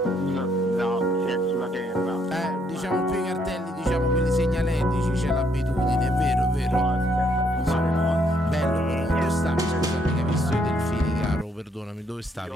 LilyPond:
<<
  \new Staff \with { instrumentName = "Soft synth lead" } { \time 4/4 \key fis \mixolydian \tempo 4 = 63 ais'2. r4 | b'4 r8 e''8 fis''4 fis''4 | e''2 r2 | }
  \new Staff \with { instrumentName = "Grand piano" } { \time 4/4 \key fis \mixolydian << { r2 r8 ais''8 fis''8 e''8 | r1 | r1 | } \\ { <fis cis' ais'>4 <fis cis' ais'>4 <fis cis' ais'>4 <fis cis' fis'>4 | <fis cis' b'>4 <fis cis' b'>8 <fis cis' b'>8 <fis cis' e'>4 <fis cis' b'>4 | <gis e' b'>4 <gis e' cis''>8 <gis e' b'>8 <gis e' fis'>4 <gis e' gis'>4 | } >> }
  \new Staff \with { instrumentName = "Grand piano" } { \clef bass \time 4/4 \key fis \mixolydian <fis,, fis,>1 | b4. r2 r8 | e4. r2 r8 | }
  \new Staff \with { instrumentName = "Fretless electric bass" } { \clef bass \time 4/4 \key fis \mixolydian r1 | b,,8. ais,,8. b,,8 b,,2 | e,4. e,4 e,4 dis,8 | }
  \new DrumStaff \with { instrumentName = "Drums" } \drummode { \time 4/4 r4 r4 r4 r4 | r4 r4 r4 r4 | r4 r4 sn16 sn16 tommh16 tommh16 toml8 tomfh16 tomfh16 | }
>>